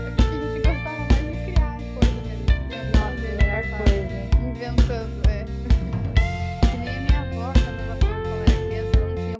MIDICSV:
0, 0, Header, 1, 5, 480
1, 0, Start_track
1, 0, Key_signature, -1, "major"
1, 0, Tempo, 460123
1, 676, Time_signature, 4, 2, 24, 8
1, 9756, End_track
2, 0, Start_track
2, 0, Title_t, "Lead electric guitar"
2, 0, Program_c, 0, 29
2, 0, Note_on_c, 0, 70, 71
2, 163, Note_off_c, 0, 70, 0
2, 189, Note_on_c, 0, 69, 74
2, 680, Note_on_c, 0, 74, 92
2, 687, Note_off_c, 0, 69, 0
2, 2316, Note_off_c, 0, 74, 0
2, 2608, Note_on_c, 0, 74, 101
2, 2671, Note_off_c, 0, 74, 0
2, 2846, Note_on_c, 0, 72, 84
2, 3072, Note_on_c, 0, 74, 92
2, 3088, Note_off_c, 0, 72, 0
2, 3535, Note_off_c, 0, 74, 0
2, 3539, Note_on_c, 0, 76, 79
2, 5907, Note_off_c, 0, 76, 0
2, 6433, Note_on_c, 0, 77, 110
2, 7113, Note_off_c, 0, 77, 0
2, 7166, Note_on_c, 0, 74, 88
2, 7408, Note_off_c, 0, 74, 0
2, 7408, Note_on_c, 0, 72, 94
2, 7874, Note_off_c, 0, 72, 0
2, 7886, Note_on_c, 0, 72, 88
2, 8370, Note_off_c, 0, 72, 0
2, 8374, Note_on_c, 0, 69, 80
2, 9756, Note_off_c, 0, 69, 0
2, 9756, End_track
3, 0, Start_track
3, 0, Title_t, "Clean electric guitar"
3, 0, Program_c, 1, 27
3, 0, Note_on_c, 1, 46, 76
3, 0, Note_on_c, 1, 53, 75
3, 0, Note_on_c, 1, 58, 62
3, 0, Note_on_c, 1, 62, 61
3, 202, Note_on_c, 1, 69, 67
3, 424, Note_off_c, 1, 62, 0
3, 437, Note_on_c, 1, 62, 61
3, 482, Note_off_c, 1, 53, 0
3, 662, Note_off_c, 1, 46, 0
3, 667, Note_off_c, 1, 69, 0
3, 675, Note_on_c, 1, 46, 82
3, 680, Note_on_c, 1, 69, 73
3, 904, Note_off_c, 1, 62, 0
3, 916, Note_on_c, 1, 62, 57
3, 1146, Note_off_c, 1, 58, 0
3, 1150, Note_on_c, 1, 58, 62
3, 1378, Note_off_c, 1, 62, 0
3, 1391, Note_on_c, 1, 62, 67
3, 1626, Note_off_c, 1, 58, 0
3, 1631, Note_on_c, 1, 58, 68
3, 1858, Note_off_c, 1, 62, 0
3, 1871, Note_on_c, 1, 62, 56
3, 2099, Note_off_c, 1, 69, 0
3, 2112, Note_on_c, 1, 69, 73
3, 2341, Note_off_c, 1, 62, 0
3, 2354, Note_on_c, 1, 62, 59
3, 2589, Note_on_c, 1, 48, 84
3, 2593, Note_off_c, 1, 62, 0
3, 2595, Note_off_c, 1, 46, 0
3, 2598, Note_on_c, 1, 64, 58
3, 2642, Note_off_c, 1, 69, 0
3, 2827, Note_off_c, 1, 58, 0
3, 2832, Note_on_c, 1, 58, 60
3, 3067, Note_on_c, 1, 55, 64
3, 3297, Note_off_c, 1, 58, 0
3, 3309, Note_on_c, 1, 58, 62
3, 3546, Note_off_c, 1, 55, 0
3, 3550, Note_on_c, 1, 55, 63
3, 3782, Note_off_c, 1, 58, 0
3, 3794, Note_on_c, 1, 58, 67
3, 4027, Note_off_c, 1, 64, 0
3, 4039, Note_on_c, 1, 64, 68
3, 4267, Note_off_c, 1, 58, 0
3, 4279, Note_on_c, 1, 58, 63
3, 4502, Note_off_c, 1, 48, 0
3, 4510, Note_off_c, 1, 64, 0
3, 4515, Note_on_c, 1, 48, 84
3, 4522, Note_on_c, 1, 64, 73
3, 4736, Note_off_c, 1, 58, 0
3, 4749, Note_on_c, 1, 58, 64
3, 4982, Note_off_c, 1, 55, 0
3, 4986, Note_on_c, 1, 55, 62
3, 5213, Note_off_c, 1, 58, 0
3, 5225, Note_on_c, 1, 58, 59
3, 5463, Note_off_c, 1, 55, 0
3, 5467, Note_on_c, 1, 55, 69
3, 5699, Note_off_c, 1, 58, 0
3, 5712, Note_on_c, 1, 58, 62
3, 5941, Note_off_c, 1, 64, 0
3, 5953, Note_on_c, 1, 64, 72
3, 6173, Note_off_c, 1, 58, 0
3, 6185, Note_on_c, 1, 58, 60
3, 6428, Note_off_c, 1, 48, 0
3, 6432, Note_on_c, 1, 53, 82
3, 6438, Note_on_c, 1, 69, 68
3, 6479, Note_off_c, 1, 58, 0
3, 6483, Note_off_c, 1, 64, 0
3, 6675, Note_on_c, 1, 65, 59
3, 6706, Note_off_c, 1, 55, 0
3, 6905, Note_off_c, 1, 69, 0
3, 6909, Note_on_c, 1, 67, 73
3, 7029, Note_off_c, 1, 67, 0
3, 7029, Note_on_c, 1, 69, 54
3, 7131, Note_off_c, 1, 65, 0
3, 7144, Note_on_c, 1, 65, 66
3, 7385, Note_on_c, 1, 60, 71
3, 7617, Note_off_c, 1, 65, 0
3, 7630, Note_on_c, 1, 65, 62
3, 7858, Note_off_c, 1, 69, 0
3, 7871, Note_on_c, 1, 69, 66
3, 8107, Note_off_c, 1, 60, 0
3, 8120, Note_on_c, 1, 60, 64
3, 8349, Note_off_c, 1, 53, 0
3, 8359, Note_on_c, 1, 53, 88
3, 8365, Note_off_c, 1, 69, 0
3, 8369, Note_on_c, 1, 69, 59
3, 8590, Note_off_c, 1, 65, 0
3, 8602, Note_on_c, 1, 65, 62
3, 8839, Note_off_c, 1, 69, 0
3, 8844, Note_on_c, 1, 69, 68
3, 9066, Note_off_c, 1, 65, 0
3, 9079, Note_on_c, 1, 65, 60
3, 9308, Note_off_c, 1, 60, 0
3, 9320, Note_on_c, 1, 60, 67
3, 9550, Note_off_c, 1, 65, 0
3, 9563, Note_on_c, 1, 65, 60
3, 9756, Note_off_c, 1, 53, 0
3, 9756, Note_off_c, 1, 60, 0
3, 9756, Note_off_c, 1, 65, 0
3, 9756, Note_off_c, 1, 69, 0
3, 9756, End_track
4, 0, Start_track
4, 0, Title_t, "Fingered electric bass"
4, 0, Program_c, 2, 33
4, 0, Note_on_c, 2, 34, 73
4, 155, Note_off_c, 2, 34, 0
4, 196, Note_on_c, 2, 34, 93
4, 393, Note_off_c, 2, 34, 0
4, 442, Note_on_c, 2, 33, 81
4, 636, Note_off_c, 2, 33, 0
4, 671, Note_on_c, 2, 34, 84
4, 869, Note_off_c, 2, 34, 0
4, 1030, Note_on_c, 2, 34, 86
4, 1131, Note_off_c, 2, 34, 0
4, 1152, Note_on_c, 2, 34, 101
4, 1350, Note_off_c, 2, 34, 0
4, 1387, Note_on_c, 2, 34, 96
4, 1587, Note_off_c, 2, 34, 0
4, 1632, Note_on_c, 2, 34, 98
4, 1830, Note_off_c, 2, 34, 0
4, 1864, Note_on_c, 2, 34, 81
4, 2066, Note_off_c, 2, 34, 0
4, 2111, Note_on_c, 2, 34, 111
4, 2310, Note_off_c, 2, 34, 0
4, 2344, Note_on_c, 2, 34, 97
4, 2546, Note_off_c, 2, 34, 0
4, 2590, Note_on_c, 2, 36, 112
4, 2789, Note_off_c, 2, 36, 0
4, 2953, Note_on_c, 2, 36, 91
4, 3053, Note_off_c, 2, 36, 0
4, 3069, Note_on_c, 2, 36, 96
4, 3269, Note_off_c, 2, 36, 0
4, 3308, Note_on_c, 2, 36, 93
4, 3508, Note_off_c, 2, 36, 0
4, 3552, Note_on_c, 2, 36, 99
4, 3751, Note_off_c, 2, 36, 0
4, 3793, Note_on_c, 2, 36, 90
4, 3991, Note_off_c, 2, 36, 0
4, 4032, Note_on_c, 2, 36, 101
4, 4231, Note_off_c, 2, 36, 0
4, 4277, Note_on_c, 2, 34, 96
4, 4474, Note_off_c, 2, 34, 0
4, 4511, Note_on_c, 2, 36, 99
4, 4710, Note_off_c, 2, 36, 0
4, 4878, Note_on_c, 2, 36, 95
4, 4976, Note_off_c, 2, 36, 0
4, 4991, Note_on_c, 2, 36, 102
4, 5190, Note_off_c, 2, 36, 0
4, 5242, Note_on_c, 2, 36, 89
4, 5437, Note_off_c, 2, 36, 0
4, 5472, Note_on_c, 2, 36, 96
4, 5671, Note_off_c, 2, 36, 0
4, 5721, Note_on_c, 2, 36, 90
4, 5916, Note_off_c, 2, 36, 0
4, 5951, Note_on_c, 2, 36, 93
4, 6150, Note_off_c, 2, 36, 0
4, 6199, Note_on_c, 2, 31, 83
4, 6395, Note_off_c, 2, 31, 0
4, 6432, Note_on_c, 2, 29, 105
4, 6631, Note_off_c, 2, 29, 0
4, 6674, Note_on_c, 2, 29, 93
4, 6872, Note_off_c, 2, 29, 0
4, 6914, Note_on_c, 2, 29, 106
4, 7112, Note_off_c, 2, 29, 0
4, 7158, Note_on_c, 2, 31, 85
4, 7354, Note_off_c, 2, 31, 0
4, 7398, Note_on_c, 2, 29, 93
4, 7594, Note_off_c, 2, 29, 0
4, 7637, Note_on_c, 2, 41, 85
4, 7834, Note_off_c, 2, 41, 0
4, 7881, Note_on_c, 2, 29, 100
4, 8076, Note_off_c, 2, 29, 0
4, 8114, Note_on_c, 2, 31, 93
4, 8312, Note_off_c, 2, 31, 0
4, 8360, Note_on_c, 2, 29, 103
4, 8555, Note_off_c, 2, 29, 0
4, 8597, Note_on_c, 2, 29, 98
4, 8793, Note_off_c, 2, 29, 0
4, 8839, Note_on_c, 2, 29, 105
4, 9034, Note_off_c, 2, 29, 0
4, 9086, Note_on_c, 2, 31, 90
4, 9278, Note_off_c, 2, 31, 0
4, 9322, Note_on_c, 2, 29, 93
4, 9516, Note_off_c, 2, 29, 0
4, 9564, Note_on_c, 2, 41, 97
4, 9756, Note_off_c, 2, 41, 0
4, 9756, End_track
5, 0, Start_track
5, 0, Title_t, "Drums"
5, 196, Note_on_c, 9, 36, 104
5, 196, Note_on_c, 9, 42, 77
5, 199, Note_on_c, 9, 38, 107
5, 300, Note_off_c, 9, 36, 0
5, 301, Note_off_c, 9, 42, 0
5, 303, Note_off_c, 9, 38, 0
5, 434, Note_on_c, 9, 46, 73
5, 538, Note_off_c, 9, 46, 0
5, 671, Note_on_c, 9, 36, 92
5, 672, Note_on_c, 9, 42, 62
5, 776, Note_off_c, 9, 36, 0
5, 776, Note_off_c, 9, 42, 0
5, 909, Note_on_c, 9, 46, 81
5, 1013, Note_off_c, 9, 46, 0
5, 1149, Note_on_c, 9, 36, 115
5, 1150, Note_on_c, 9, 38, 111
5, 1152, Note_on_c, 9, 42, 73
5, 1254, Note_off_c, 9, 36, 0
5, 1255, Note_off_c, 9, 38, 0
5, 1256, Note_off_c, 9, 42, 0
5, 1391, Note_on_c, 9, 46, 75
5, 1495, Note_off_c, 9, 46, 0
5, 1628, Note_on_c, 9, 42, 80
5, 1631, Note_on_c, 9, 36, 107
5, 1732, Note_off_c, 9, 42, 0
5, 1735, Note_off_c, 9, 36, 0
5, 1867, Note_on_c, 9, 46, 70
5, 1971, Note_off_c, 9, 46, 0
5, 2106, Note_on_c, 9, 42, 72
5, 2108, Note_on_c, 9, 38, 110
5, 2110, Note_on_c, 9, 36, 107
5, 2210, Note_off_c, 9, 42, 0
5, 2213, Note_off_c, 9, 38, 0
5, 2214, Note_off_c, 9, 36, 0
5, 2341, Note_on_c, 9, 46, 74
5, 2445, Note_off_c, 9, 46, 0
5, 2587, Note_on_c, 9, 42, 63
5, 2589, Note_on_c, 9, 36, 98
5, 2691, Note_off_c, 9, 42, 0
5, 2693, Note_off_c, 9, 36, 0
5, 2818, Note_on_c, 9, 46, 83
5, 2922, Note_off_c, 9, 46, 0
5, 3067, Note_on_c, 9, 38, 127
5, 3068, Note_on_c, 9, 36, 114
5, 3068, Note_on_c, 9, 42, 73
5, 3171, Note_off_c, 9, 38, 0
5, 3172, Note_off_c, 9, 36, 0
5, 3173, Note_off_c, 9, 42, 0
5, 3310, Note_on_c, 9, 46, 76
5, 3414, Note_off_c, 9, 46, 0
5, 3553, Note_on_c, 9, 36, 104
5, 3553, Note_on_c, 9, 42, 77
5, 3657, Note_off_c, 9, 36, 0
5, 3657, Note_off_c, 9, 42, 0
5, 3788, Note_on_c, 9, 46, 71
5, 3892, Note_off_c, 9, 46, 0
5, 4027, Note_on_c, 9, 42, 71
5, 4029, Note_on_c, 9, 38, 110
5, 4033, Note_on_c, 9, 36, 110
5, 4131, Note_off_c, 9, 42, 0
5, 4134, Note_off_c, 9, 38, 0
5, 4137, Note_off_c, 9, 36, 0
5, 4269, Note_on_c, 9, 46, 74
5, 4373, Note_off_c, 9, 46, 0
5, 4508, Note_on_c, 9, 42, 61
5, 4510, Note_on_c, 9, 36, 105
5, 4613, Note_off_c, 9, 42, 0
5, 4615, Note_off_c, 9, 36, 0
5, 4747, Note_on_c, 9, 46, 79
5, 4851, Note_off_c, 9, 46, 0
5, 4986, Note_on_c, 9, 38, 121
5, 4988, Note_on_c, 9, 42, 77
5, 4989, Note_on_c, 9, 36, 113
5, 5090, Note_off_c, 9, 38, 0
5, 5092, Note_off_c, 9, 42, 0
5, 5094, Note_off_c, 9, 36, 0
5, 5225, Note_on_c, 9, 46, 71
5, 5330, Note_off_c, 9, 46, 0
5, 5464, Note_on_c, 9, 42, 76
5, 5470, Note_on_c, 9, 36, 103
5, 5569, Note_off_c, 9, 42, 0
5, 5575, Note_off_c, 9, 36, 0
5, 5703, Note_on_c, 9, 46, 73
5, 5808, Note_off_c, 9, 46, 0
5, 5944, Note_on_c, 9, 38, 54
5, 5950, Note_on_c, 9, 36, 105
5, 6048, Note_off_c, 9, 38, 0
5, 6054, Note_off_c, 9, 36, 0
5, 6067, Note_on_c, 9, 48, 60
5, 6171, Note_off_c, 9, 48, 0
5, 6183, Note_on_c, 9, 45, 92
5, 6288, Note_off_c, 9, 45, 0
5, 6307, Note_on_c, 9, 43, 81
5, 6412, Note_off_c, 9, 43, 0
5, 6432, Note_on_c, 9, 36, 104
5, 6434, Note_on_c, 9, 49, 100
5, 6537, Note_off_c, 9, 36, 0
5, 6539, Note_off_c, 9, 49, 0
5, 6674, Note_on_c, 9, 46, 81
5, 6779, Note_off_c, 9, 46, 0
5, 6913, Note_on_c, 9, 36, 108
5, 6913, Note_on_c, 9, 38, 123
5, 6915, Note_on_c, 9, 42, 75
5, 7017, Note_off_c, 9, 36, 0
5, 7017, Note_off_c, 9, 38, 0
5, 7019, Note_off_c, 9, 42, 0
5, 7155, Note_on_c, 9, 46, 75
5, 7260, Note_off_c, 9, 46, 0
5, 7397, Note_on_c, 9, 36, 111
5, 7399, Note_on_c, 9, 42, 75
5, 7501, Note_off_c, 9, 36, 0
5, 7504, Note_off_c, 9, 42, 0
5, 7640, Note_on_c, 9, 46, 76
5, 7744, Note_off_c, 9, 46, 0
5, 7879, Note_on_c, 9, 36, 109
5, 7881, Note_on_c, 9, 42, 76
5, 7883, Note_on_c, 9, 38, 112
5, 7983, Note_off_c, 9, 36, 0
5, 7985, Note_off_c, 9, 42, 0
5, 7987, Note_off_c, 9, 38, 0
5, 8122, Note_on_c, 9, 46, 77
5, 8226, Note_off_c, 9, 46, 0
5, 8360, Note_on_c, 9, 36, 98
5, 8368, Note_on_c, 9, 42, 65
5, 8464, Note_off_c, 9, 36, 0
5, 8472, Note_off_c, 9, 42, 0
5, 8601, Note_on_c, 9, 46, 80
5, 8705, Note_off_c, 9, 46, 0
5, 8839, Note_on_c, 9, 36, 123
5, 8840, Note_on_c, 9, 38, 127
5, 8842, Note_on_c, 9, 42, 76
5, 8943, Note_off_c, 9, 36, 0
5, 8945, Note_off_c, 9, 38, 0
5, 8946, Note_off_c, 9, 42, 0
5, 9086, Note_on_c, 9, 46, 76
5, 9190, Note_off_c, 9, 46, 0
5, 9322, Note_on_c, 9, 36, 117
5, 9328, Note_on_c, 9, 42, 77
5, 9426, Note_off_c, 9, 36, 0
5, 9432, Note_off_c, 9, 42, 0
5, 9562, Note_on_c, 9, 46, 72
5, 9666, Note_off_c, 9, 46, 0
5, 9756, End_track
0, 0, End_of_file